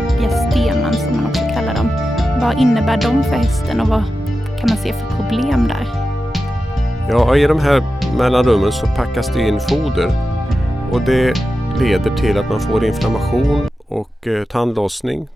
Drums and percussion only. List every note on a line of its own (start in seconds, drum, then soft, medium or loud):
0.09 kick medium
0.09 tambourine medium
0.31 floor tom medium
0.51 kick loud
0.51 floor tom loud
0.51 tambourine medium
0.93 tambourine medium
1.34 snare loud
1.34 tambourine loud
1.76 floor tom medium
1.76 tambourine medium
2.18 kick medium
2.18 floor tom medium
2.18 tambourine medium
2.80 floor tom medium
3.01 snare loud
3.01 tambourine medium
3.22 floor tom medium
3.43 kick medium
3.43 tambourine medium
3.64 floor tom medium
3.85 kick loud
3.85 floor tom loud
4.68 snare medium
5.10 floor tom soft
5.51 kick medium
5.51 floor tom medium
6.35 snare medium
6.55 floor tom medium
6.76 kick medium
6.98 floor tom medium
7.18 kick loud
7.18 floor tom loud
8.02 snare medium
8.43 floor tom medium
8.85 kick medium
8.85 floor tom medium
9.68 snare loud
9.89 floor tom medium
10.10 kick medium
10.31 floor tom medium
10.52 kick loud
10.52 floor tom loud
11.35 snare loud
11.77 floor tom medium
12.18 kick medium
12.18 floor tom medium
13.01 snare medium
13.22 floor tom medium
13.43 kick medium
13.64 floor tom medium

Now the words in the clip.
diasteman som man också kallar dem. Vad innebär de för hästen och vad kan man se för problem där? Ja, i de här mellanrummen så packas det in foder och det leder till att man får inflammation och eh, tandlossning.